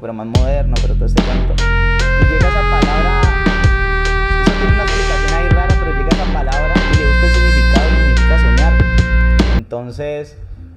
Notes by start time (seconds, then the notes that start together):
0.35 F1, kick, closed hi-hat
0.76 closed hi-hat
1.17 snare, closed hi-hat
1.58 A#4, closed hi-hat
1.99 C5, closed hi-hat
2.22 kick
2.41 G#4, kick, closed hi-hat
2.82 snare, closed hi-hat
3.23 D#1 G4, kick, closed hi-hat
3.46 snare
3.64 kick, closed hi-hat
4.05 closed hi-hat
4.29 D#1
4.46 snare, closed hi-hat
4.69 kick
4.88 open hi-hat
5.28 closed hi-hat
5.51 kick
5.70 kick, closed hi-hat
6.11 snare, closed hi-hat
6.52 C5, closed hi-hat
6.75 snare
6.93 A#1, kick, closed hi-hat
7.34 closed hi-hat
7.75 snare, closed hi-hat
8.17 A#4, closed hi-hat
8.58 C5, closed hi-hat
8.80 kick
8.98 kick, closed hi-hat
9.39 snare, closed hi-hat